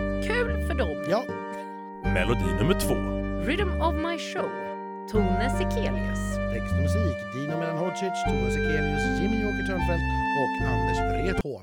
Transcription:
Already playing: G1 G3 D4 G4 A#4 D5
0.47 D2 D5
1.29 G4 A#4
2.03 G1 G3 A#4 G5
2.42 G4 D#5
2.82 D4 D5
3.22 D5
3.59 D2
4.38 G4 A#4
5.14 G1 G3 A#4 F5
5.53 F4 D5
5.93 D#5
6.31 D5
6.71 F2
7.48 F4 A#4
7.84 F5
8.24 G1 G3 A4 G5
8.65 F4
9.04 C4
9.79 C2 A5
10.59 A1 F4 A4
10.97 G1 F5
11.34 G1 G3 G5

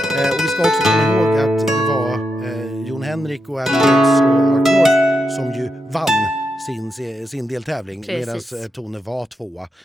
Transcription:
Already playing: C#5 E5
0.03 B4
0.10 B4
0.17 B4
0.24 B4
0.31 B4
0.39 B4
0.48 B4
0.64 A4
0.81 B4
0.85 A2 A4
1.68 C#5
3.66 C#4 B4
3.73 E4 F#4
3.80 C#3 A4 B4
3.87 C#5
4.65 E5
4.85 F#5
6.07 A5

